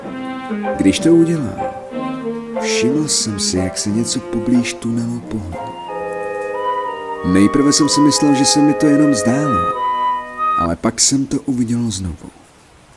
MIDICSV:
0, 0, Header, 1, 10, 480
1, 0, Start_track
1, 0, Key_signature, -4, "minor"
1, 0, Tempo, 634249
1, 24, Time_signature, 6, 3, 24, 8
1, 1464, Tempo, 657174
1, 4349, Key_signature, 5, "minor"
1, 4824, Tempo, 641026
1, 7912, End_track
2, 0, Start_track
2, 0, Title_t, "Flute"
2, 0, Program_c, 0, 73
2, 4110, Note_on_c, 0, 82, 49
2, 4349, Note_on_c, 0, 80, 51
2, 4360, Note_off_c, 0, 82, 0
2, 4830, Note_on_c, 0, 83, 61
2, 4841, Note_off_c, 0, 80, 0
2, 5061, Note_off_c, 0, 83, 0
2, 5065, Note_on_c, 0, 82, 63
2, 5302, Note_off_c, 0, 82, 0
2, 5308, Note_on_c, 0, 85, 61
2, 5789, Note_on_c, 0, 83, 54
2, 5800, Note_off_c, 0, 85, 0
2, 6026, Note_off_c, 0, 83, 0
2, 6031, Note_on_c, 0, 80, 67
2, 6496, Note_off_c, 0, 80, 0
2, 6506, Note_on_c, 0, 75, 60
2, 6977, Note_off_c, 0, 75, 0
2, 6988, Note_on_c, 0, 87, 73
2, 7221, Note_off_c, 0, 87, 0
2, 7226, Note_on_c, 0, 83, 76
2, 7487, Note_off_c, 0, 83, 0
2, 7700, Note_on_c, 0, 87, 79
2, 7912, Note_off_c, 0, 87, 0
2, 7912, End_track
3, 0, Start_track
3, 0, Title_t, "Violin section"
3, 0, Program_c, 1, 48
3, 495, Note_on_c, 1, 79, 63
3, 674, Note_off_c, 1, 79, 0
3, 1219, Note_on_c, 1, 79, 60
3, 1401, Note_off_c, 1, 79, 0
3, 1936, Note_on_c, 1, 77, 57
3, 2114, Note_off_c, 1, 77, 0
3, 2655, Note_on_c, 1, 76, 41
3, 2834, Note_off_c, 1, 76, 0
3, 3379, Note_on_c, 1, 77, 38
3, 3561, Note_off_c, 1, 77, 0
3, 4105, Note_on_c, 1, 77, 36
3, 4285, Note_off_c, 1, 77, 0
3, 7912, End_track
4, 0, Start_track
4, 0, Title_t, "Oboe"
4, 0, Program_c, 2, 68
4, 4348, Note_on_c, 2, 75, 43
4, 7194, Note_off_c, 2, 75, 0
4, 7223, Note_on_c, 2, 75, 53
4, 7912, Note_off_c, 2, 75, 0
4, 7912, End_track
5, 0, Start_track
5, 0, Title_t, "Clarinet"
5, 0, Program_c, 3, 71
5, 4352, Note_on_c, 3, 71, 45
5, 5072, Note_on_c, 3, 70, 44
5, 5083, Note_off_c, 3, 71, 0
5, 5782, Note_off_c, 3, 70, 0
5, 5786, Note_on_c, 3, 71, 45
5, 7196, Note_off_c, 3, 71, 0
5, 7221, Note_on_c, 3, 66, 55
5, 7912, Note_off_c, 3, 66, 0
5, 7912, End_track
6, 0, Start_track
6, 0, Title_t, "Violin section"
6, 0, Program_c, 4, 48
6, 498, Note_on_c, 4, 67, 54
6, 499, Note_on_c, 4, 72, 58
6, 676, Note_off_c, 4, 67, 0
6, 676, Note_off_c, 4, 72, 0
6, 1219, Note_on_c, 4, 67, 53
6, 1221, Note_on_c, 4, 72, 54
6, 1401, Note_off_c, 4, 67, 0
6, 1402, Note_off_c, 4, 72, 0
6, 1930, Note_on_c, 4, 72, 52
6, 1932, Note_on_c, 4, 69, 52
6, 2111, Note_off_c, 4, 72, 0
6, 2112, Note_off_c, 4, 69, 0
6, 2652, Note_on_c, 4, 67, 37
6, 2652, Note_on_c, 4, 72, 41
6, 2832, Note_off_c, 4, 72, 0
6, 2833, Note_off_c, 4, 67, 0
6, 3379, Note_on_c, 4, 72, 36
6, 3380, Note_on_c, 4, 68, 36
6, 3561, Note_off_c, 4, 72, 0
6, 3562, Note_off_c, 4, 68, 0
6, 4104, Note_on_c, 4, 72, 33
6, 4106, Note_on_c, 4, 68, 35
6, 4285, Note_off_c, 4, 72, 0
6, 4286, Note_off_c, 4, 68, 0
6, 7912, End_track
7, 0, Start_track
7, 0, Title_t, "Viola section"
7, 0, Program_c, 5, 48
7, 22, Note_on_c, 5, 60, 83
7, 374, Note_off_c, 5, 60, 0
7, 382, Note_on_c, 5, 56, 71
7, 500, Note_off_c, 5, 56, 0
7, 501, Note_on_c, 5, 55, 62
7, 725, Note_off_c, 5, 55, 0
7, 734, Note_on_c, 5, 55, 67
7, 1209, Note_off_c, 5, 55, 0
7, 1460, Note_on_c, 5, 60, 85
7, 1681, Note_off_c, 5, 60, 0
7, 1696, Note_on_c, 5, 58, 70
7, 1930, Note_off_c, 5, 58, 0
7, 1936, Note_on_c, 5, 57, 72
7, 2170, Note_off_c, 5, 57, 0
7, 2175, Note_on_c, 5, 58, 66
7, 2415, Note_off_c, 5, 58, 0
7, 2416, Note_on_c, 5, 56, 66
7, 2651, Note_off_c, 5, 56, 0
7, 2656, Note_on_c, 5, 55, 53
7, 2892, Note_off_c, 5, 55, 0
7, 2898, Note_on_c, 5, 53, 52
7, 3611, Note_off_c, 5, 53, 0
7, 7912, End_track
8, 0, Start_track
8, 0, Title_t, "Bassoon"
8, 0, Program_c, 6, 70
8, 4350, Note_on_c, 6, 44, 46
8, 5068, Note_on_c, 6, 43, 49
8, 5079, Note_off_c, 6, 44, 0
8, 5779, Note_off_c, 6, 43, 0
8, 5783, Note_on_c, 6, 44, 49
8, 7194, Note_off_c, 6, 44, 0
8, 7224, Note_on_c, 6, 47, 55
8, 7912, Note_off_c, 6, 47, 0
8, 7912, End_track
9, 0, Start_track
9, 0, Title_t, "Cello section"
9, 0, Program_c, 7, 48
9, 27, Note_on_c, 7, 40, 59
9, 602, Note_off_c, 7, 40, 0
9, 743, Note_on_c, 7, 40, 74
9, 1326, Note_off_c, 7, 40, 0
9, 1466, Note_on_c, 7, 39, 62
9, 2040, Note_off_c, 7, 39, 0
9, 2173, Note_on_c, 7, 36, 55
9, 2757, Note_off_c, 7, 36, 0
9, 2890, Note_on_c, 7, 41, 46
9, 3484, Note_off_c, 7, 41, 0
9, 3626, Note_on_c, 7, 41, 40
9, 3850, Note_off_c, 7, 41, 0
9, 3865, Note_on_c, 7, 39, 38
9, 4108, Note_off_c, 7, 39, 0
9, 4111, Note_on_c, 7, 41, 38
9, 4345, Note_off_c, 7, 41, 0
9, 7912, End_track
10, 0, Start_track
10, 0, Title_t, "Double bass section"
10, 0, Program_c, 8, 48
10, 30, Note_on_c, 8, 28, 64
10, 604, Note_off_c, 8, 28, 0
10, 739, Note_on_c, 8, 28, 67
10, 1324, Note_off_c, 8, 28, 0
10, 1465, Note_on_c, 8, 39, 66
10, 2039, Note_off_c, 8, 39, 0
10, 2173, Note_on_c, 8, 36, 57
10, 2757, Note_off_c, 8, 36, 0
10, 2891, Note_on_c, 8, 29, 50
10, 3484, Note_off_c, 8, 29, 0
10, 3624, Note_on_c, 8, 36, 43
10, 4211, Note_off_c, 8, 36, 0
10, 7912, End_track
0, 0, End_of_file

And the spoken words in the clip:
Když to udělal, Všiml jsem si, jak se něco poblíž tunelu pohlo. Nejprve jsem si myslel, že se mi to jenom zdálo, ale pak jsem to uviděl znovu.